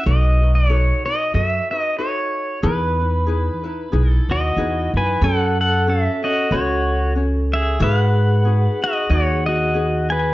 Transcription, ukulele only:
X:1
M:4/4
L:1/8
Q:"Swing" 1/4=93
K:F#dor
V:1 name="Ukulele"
[DFAB] [DFB] [DFAB] [DFB] [FAB] [DFB] [DFAB]2 | [DEGB] [DEB] [DEGB] [DEB] [DEGB] [DEB] [DEGB]2 | [CFAc]2 [CFAc] [CFc] [CFAc]2 [CFc]2 | [DFGB]2 [DFGB] [DFB] [DFGB]2 [DFGB]2 |]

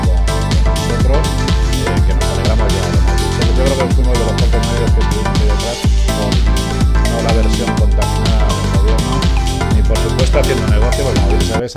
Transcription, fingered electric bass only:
X:1
M:4/4
L:1/16
Q:"Swing 16ths" 1/4=124
K:Flyd
V:1 name="Fingered electric bass" clef=bass
z2 G,,,3 G,,,4 G,,,3 z3 F,,,- | F,,,2 F,,,3 F,,,4 F,,,3 F,,3 F,, | z2 G,,,3 G,,,4 G,,,2 G,,,2 G,,, z2 | z2 A,,,3 A,,,4 A,,,3 A,,3 A,,, |
z2 G,,,3 G,,,4 G,,,3 F,,,3 F,,,- | F,,,2 F,,,3 F,,,4 F,,,3 F,,3 F,, |]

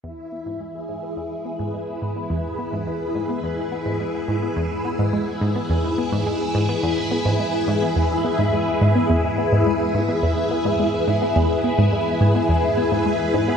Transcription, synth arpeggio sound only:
X:1
M:4/4
L:1/16
Q:1/4=106
K:E
V:1 name="Synth arpeggio sound" clef=bass
E,, z B, G,, G, z G,, B, E,, z B, G,, G, z G,, B, | E,, z B, G,, G, z G,, B, E,, z B, G,, G, z G,, B, | E,, z B, G,, G, z G,, B, E,, z B, G,, G, z G,, B, | E,, z B, G,, G, z G,, B, E,, z B, G,, G, z G,, B, |
E,, z B, G,, G, z G,, B, E,, z B, G,, G, z G,, B, | E,, z B, G,, G, z G,, B, E,, z B, G,, G, z G,, B, |]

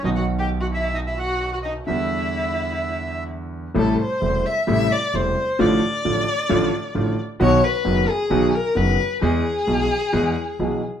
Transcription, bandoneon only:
X:1
M:4/4
L:1/16
Q:1/4=131
K:Em
V:1 name="Bandoneon"
^d f2 g2 f e2 d e f3 f d2 | e12 z4 | [K:Am] z16 | z16 |
z16 | z16 |]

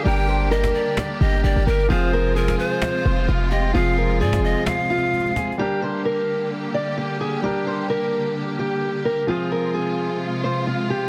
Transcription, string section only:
X:1
M:4/4
L:1/8
Q:1/4=130
K:Gphr
V:1 name="String section"
[D,B,G]8 | [C,A,F]8- | [C,A,F]8 | [D,B,G]8- |
[D,B,G]8 | [C,A,F]8 |]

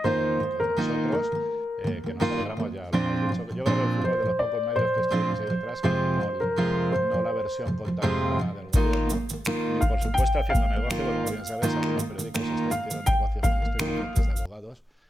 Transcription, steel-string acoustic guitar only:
X:1
M:4/4
L:1/16
Q:"Swing 16ths" 1/4=83
K:Bbmix
V:1 name="Steel-string acoustic guitar" clef=bass
[E,B,EF]2 [E,B,] [E,B,] [E,B,EF]2 [E,B,] [E,B,]2 z [E,B,] [E,B,] [E,B,EF] [E,B,] [E,B,]2 | [B,,F,CDF]2 [B,,F,] [B,,F,] [B,,F,CDF]2 [B,,F,] [B,,F,]2 z [B,,F,] [B,,F,] [B,,F,CDF] [B,,F,] [B,,F,]2 | [F,,C,F,A,CF]2 [F,,C,] [F,,C,F,] [F,,C,F,A,CF]2 [F,,C,F,] [F,,C,F,]2 z [F,,C,F,] [F,,C,F,] [F,,C,F,A,CF]2 [F,,C,F,]2 | [E,B,EF]2 [E,B,] [E,B,] [E,B,EF]2 [E,B,] [E,B,]2 z [E,B,] [E,B,] [E,B,EF]2 [E,B,]2 |
[E,B,EF]2 [E,B,] [E,B,] [E,B,EF]2 E, [E,B,]2 z [E,B,] [E,B,] [E,B,EF] [E,B,] [E,B,]2 |]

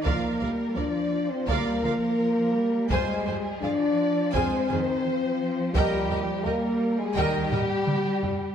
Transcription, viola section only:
X:1
M:4/4
L:1/8
Q:1/4=84
K:Bbmix
V:1 name="Viola section"
[FB] [FB] [FB] z [FB] [FB] z2 | [Fc] [Fc] [FA] z [FA] [FA] z2 | [GB] [GB] [GB] z [GB] [GB] z2 |]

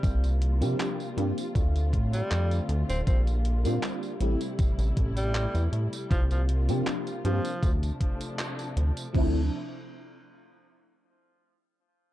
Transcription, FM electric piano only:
X:1
M:4/4
L:1/16
Q:1/4=79
K:Dm
V:1 name="FM electric piano"
z3 [F,B,CDG] z2 [F,B,CDG] z8 z | z3 [G,B,CDF] z2 [G,A,CEG] z8 z | z3 [F,B,CDG] z2 [F,B,CDG] z8 z | [F,A,CDE]2 z12 z2 |]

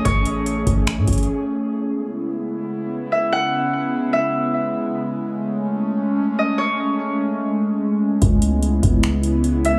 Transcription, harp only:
X:1
M:4/4
L:1/8
Q:1/4=147
K:C#m
V:1 name="Harp"
c2 z6 | z6 z e | f2 z2 e2 z2 | z6 z d |
c2 z6 | z6 z e |]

